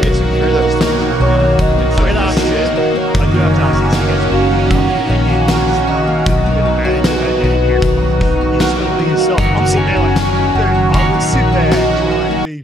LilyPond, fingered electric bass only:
\new Staff \with { instrumentName = "Fingered electric bass" } { \clef bass \time 4/4 \key fis \major \tempo 4 = 77 b,,4. b,,8 b,,4. eis,,8 | fis,,8. fis,,8. fis,,8. r16 ais,,4. | b,,4. b,,8 b,,4. eis,,8 | fis,,8. fis,,8. fis,,8. r16 ais,,4. | }